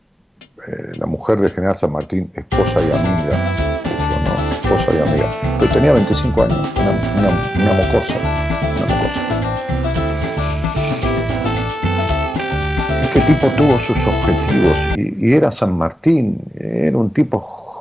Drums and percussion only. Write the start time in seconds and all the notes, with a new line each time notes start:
0.41 closed hi-hat
0.94 closed hi-hat
1.47 closed hi-hat
2.01 closed hi-hat
2.51 kick, closed hi-hat, claves, shekere
2.67 closed hi-hat, high conga
2.78 snare, closed hi-hat, shekere
2.92 snare, closed hi-hat, high conga, shekere
3.04 closed hi-hat, claves, shekere
3.18 closed hi-hat, shekere
3.30 closed hi-hat, high conga, claves, shekere
3.57 kick, closed hi-hat, shekere
3.85 snare, closed hi-hat, high conga, claves, shekere
3.99 snare, closed hi-hat, shekere
4.11 closed hi-hat, shekere
4.25 kick, snare, closed hi-hat, high conga, claves
4.36 closed hi-hat, shekere
4.51 snare, closed hi-hat, shekere
4.62 kick, closed hi-hat, claves, shekere
4.78 kick, closed hi-hat, high conga
4.89 snare, closed hi-hat, shekere
5.04 snare, closed hi-hat, high conga, shekere
5.16 closed hi-hat, claves, shekere
5.32 closed hi-hat, shekere
5.44 open hi-hat, high conga, claves, shekere
5.60 snare
5.70 kick, snare, closed hi-hat, high conga, shekere
5.86 closed hi-hat
5.95 snare, closed hi-hat, high conga, claves, shekere
6.11 closed hi-hat, shekere
6.22 closed hi-hat, shekere
6.38 kick, high conga, claves
6.49 kick, closed hi-hat, high conga, shekere
6.63 snare, shekere
6.75 kick, closed hi-hat, claves, shekere
6.90 closed hi-hat, high conga
7.02 snare, closed hi-hat, shekere
7.16 snare, closed hi-hat, high conga, shekere
7.28 closed hi-hat, claves, shekere
7.43 closed hi-hat, shekere
7.55 closed hi-hat, high conga, claves, shekere
7.82 kick, closed hi-hat, shekere
8.08 snare, closed hi-hat, high conga, claves, shekere
8.23 closed hi-hat, shekere
8.36 snare, closed hi-hat, shekere
8.50 kick, snare, closed hi-hat, high conga, claves
8.61 closed hi-hat, high conga, shekere
8.75 snare, closed hi-hat, shekere
8.88 kick, closed hi-hat, claves, shekere
9.02 kick, closed hi-hat, high conga
9.15 snare, closed hi-hat, shekere
9.29 snare, closed hi-hat, shekere
9.42 closed hi-hat, claves, shekere
9.56 closed hi-hat, shekere
9.68 open hi-hat, high conga, claves, shekere
9.94 kick, closed hi-hat, high conga, shekere
10.11 closed hi-hat
10.21 snare, closed hi-hat, high conga, claves, shekere
10.36 snare, closed hi-hat, shekere
10.48 closed hi-hat, shekere
10.64 kick, high conga, claves
10.75 kick, closed hi-hat, shekere
10.89 snare, low conga, shekere
11.01 kick, closed hi-hat, claves, shekere
11.17 closed hi-hat, high conga
11.28 snare, closed hi-hat, shekere
11.43 snare, closed hi-hat, shekere
11.54 snare, closed hi-hat, claves, shekere
11.70 closed hi-hat, shekere
11.81 closed hi-hat, high conga, claves, shekere
11.98 snare
12.08 kick, closed hi-hat, shekere
12.34 snare, closed hi-hat, high conga, claves, shekere
12.49 closed hi-hat, shekere
12.61 closed hi-hat, shekere
12.77 kick, snare, closed hi-hat, high conga, claves
12.88 closed hi-hat, shekere
13.03 snare, closed hi-hat, shekere
13.15 kick, snare, closed hi-hat, claves, shekere
13.30 kick, closed hi-hat, high conga
13.41 snare, closed hi-hat, shekere
13.57 snare, closed hi-hat, shekere
13.69 snare, closed hi-hat, claves, shekere
13.83 closed hi-hat, shekere
13.95 open hi-hat, high conga, claves, shekere
14.22 kick, closed hi-hat, shekere
14.36 snare, closed hi-hat
14.48 snare, closed hi-hat, high conga, claves, shekere
14.62 snare, closed hi-hat, shekere
14.74 closed hi-hat, shekere
14.90 kick, high conga, claves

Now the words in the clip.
eh, la, mujer de General San Martín, esposa y amiga, puso, ¿no? Esposa y amiga. Pero tenía 25 años, una, una mocosa, una mocosa. este tipo tuvo sus objetivos y, era San Martín, era un tipo